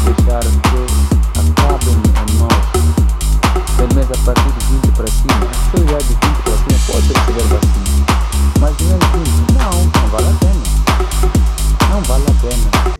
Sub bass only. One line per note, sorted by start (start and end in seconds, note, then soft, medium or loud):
0.00 0.11 C#2 medium
0.42 0.57 C#2 medium
0.88 1.04 C#2 medium
1.35 1.50 D#2 medium
1.81 1.97 D#2 medium
2.28 2.43 D#2 medium
2.74 2.90 D#2 medium
3.21 3.36 G#1 medium
3.67 3.83 G#1 loud
4.14 4.29 G#1 medium
4.60 4.76 G#1 medium
5.07 5.22 F1 medium
5.53 5.69 F1 medium
6.00 6.15 F1 medium
6.46 6.62 F1 medium
6.93 7.08 C#2 medium
7.39 7.55 C#2 loud
7.86 8.02 C#2 medium
8.32 8.48 C#2 medium
8.79 8.95 D#2 medium
9.25 9.41 D#2 medium
9.72 9.88 D#2 medium
10.19 10.34 D#2 medium
10.65 10.81 G#1 loud
11.11 11.27 G#1 loud
11.58 11.74 G#1 medium
12.04 12.20 G#1 medium
12.51 12.67 F1 medium